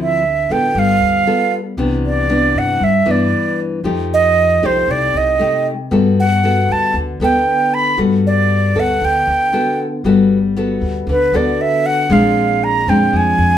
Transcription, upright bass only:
Already playing: D2
0.49 A1
0.75 G1
1.00 D2
1.77 C2
2.55 G2
2.81 G2
3.06 G2
3.84 F2
4.62 C2
4.88 C2
5.14 C2
5.92 G2
6.69 D2
6.94 D2
7.20 D2
7.98 G2
8.75 D2
9.02 D2
9.27 D2
10.04 G1
10.81 D2
11.07 D2
11.33 D2
12.09 A#1
12.87 F2
13.13 F2
13.38 F2

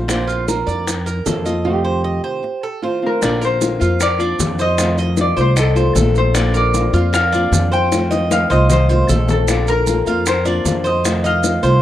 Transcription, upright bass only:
Already playing: A#1
0.67 F2
1.26 F2
3.22 A#1
3.81 F2
4.39 F2
5.37 C2
5.95 A#1
6.93 F2
7.52 F2
8.50 C2
9.09 A#1
10.06 F2
10.65 F2
11.63 C2

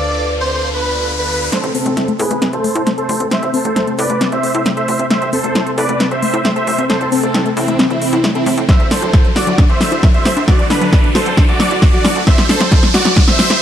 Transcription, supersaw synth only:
Already playing: D5
0.40 C5
0.74 B4
1.19 B4
1.52 A4 C5
1.75 C4 A4
2.19 G#4 B4
2.53 A4 C5
2.98 A4 C5
3.31 C5 E5
3.54 A4 C5
3.99 B4 D5
4.32 C5 E5
4.77 C5 E5
5.10 C5 E5
5.33 A4 C5
5.78 B4 D5
6.11 C5 E5
6.56 C5 E5
6.90 A4 C5
7.12 C4 A4
7.57 C4 E4
7.90 C4 E4
8.35 C4 E4
8.69 C5 E5
8.91 A4 C5
9.36 F#4 D5
9.69 C5 E5
10.14 C5 E5
10.48 F#4 D5
10.70 D4 B4
11.15 A4 C5
11.49 F#4 D5
11.93 F#4 D5
12.27 C5 E5
12.49 A4 C5
12.94 F#4 D5
13.28 C5 E5

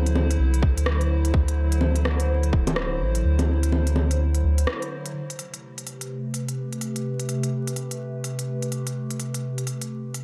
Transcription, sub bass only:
Already playing: D2
0.39 C2
0.77 D2
1.34 D2
2.53 D1
3.00 A1
3.24 D2
4.44 D2

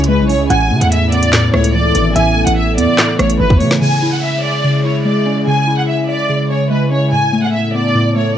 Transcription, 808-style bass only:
Already playing: C#2
0.19 B1
0.35 C#2
0.50 A1
0.71 C#3
0.81 E2
1.54 C#2
1.95 G#1
2.16 A1
2.47 A1
2.78 E2
3.19 A1
3.40 G#1
3.61 C#3

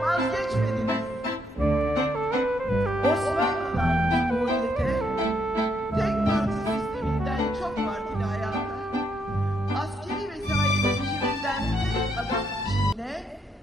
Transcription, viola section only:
0.17 C4
0.88 C4
1.24 C4
1.96 C4
2.33 C4
3.03 B3
3.41 B3
4.12 B3
4.49 B3
5.19 A3
5.56 A3
6.27 A3
6.66 A3
7.38 A3
7.76 A3
8.53 B3
8.93 B3
9.70 B3
10.09 B3
10.83 B3 G4
11.22 B3 G4
11.94 C4 F#4
12.31 C4 F#4

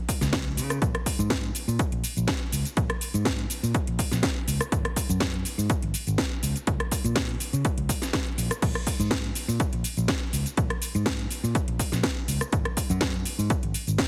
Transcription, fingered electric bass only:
0.21 C#2
0.57 C#3
0.82 A#1
1.19 G#2
1.68 A#2
1.92 A#1
2.17 A#1
2.53 C#2
2.77 A#1
3.14 G#2
3.63 A#2
3.88 A#1
4.12 A#1
4.48 C#2
4.72 G#1
5.09 F#2
5.45 muted fingered electric bass stroke
5.58 G#2
5.83 G#1
6.07 G#1
6.43 C#2
6.67 C#2
7.04 A#2
7.53 C#3
7.78 C#2
8.38 A#1
8.62 A#1
9.00 G#2
9.48 A#2
9.73 A#1
9.97 A#1
10.33 C#2
10.57 A#1
10.95 G#2
11.44 A#2
11.68 A#1
11.92 A#1
12.28 C#2
12.53 G#1
12.90 F#2
13.26 muted fingered electric bass stroke
13.39 G#2
13.50 muted fingered electric bass stroke
13.63 G#1
13.87 G#1

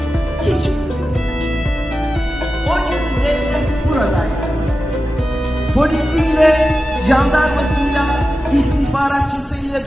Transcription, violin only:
Already playing: D5
1.15 E5
1.91 G5
2.16 F#5
2.91 E5
5.18 D#5
5.93 F#5
6.18 A5
7.19 A5

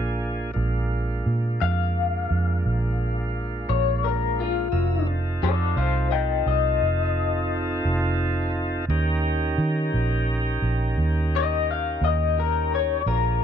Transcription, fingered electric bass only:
Already playing: A#1
0.56 A#1
1.26 A#2
1.61 F2
2.31 F2
2.65 A#1
3.69 A#1
4.73 F1
5.43 F2
5.77 C2
6.46 C2
6.82 F1
7.85 F1
8.88 D#2
9.58 D#3
9.94 A#1
10.62 A#1
10.98 D#2
12.01 D#2
13.06 A#1

